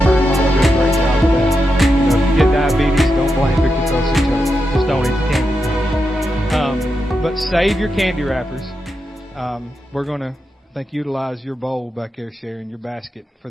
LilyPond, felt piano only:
\new Staff \with { instrumentName = "Felt piano" } { \time 4/4 \key fis \dorian \tempo 4 = 102 fis'4 e'4 e'4 cis'4 | fis'4 e'4 e'4 cis'4 | fis'4 dis'4 dis'4 b4 | fis'4 e'4 e'4 cis'4 |
fis'4 e'4 e'4 cis'4 | }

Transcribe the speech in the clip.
Her and Mama do a great job with that. You know, if you get diabetes, don't blame Victory Fellowship Church. Just don't eat the candy. Um, but save your candy wrappers. Um, we're going to, I think, utilize your bowl back there, Sharon, your basket for